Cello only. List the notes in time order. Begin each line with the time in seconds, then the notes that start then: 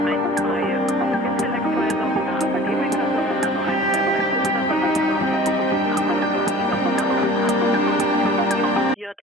Already playing: D4
0.56 D4
0.63 C4
1.15 A#3
1.65 D#4
2.68 D4
3.17 C4
3.69 G4
4.70 D#4
5.20 C4
5.71 D4
6.75 C4
7.24 A#3
7.74 D4
8.75 C4